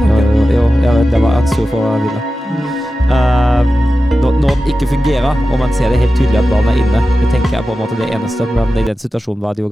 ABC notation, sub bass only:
X:1
M:4/4
L:1/16
Q:"Swing 16ths" 1/4=81
K:B
V:1 name="Sub bass" clef=bass
C,,3 C,,3 C,,2 z8 | B,,,3 B,,,3 B,,,2 F,,,8 | B,,,3 B,,,3 B,,,2 z6 F,,,2 |]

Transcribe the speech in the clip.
Var det jo, jo, ja, men det var, han sto for Villa. Mm. Um, når, når den ikke fungerer, og man ser det helt tydelig at ballen er inne, det tenker jeg på en måte det eneste, men i den situasjonen var det jo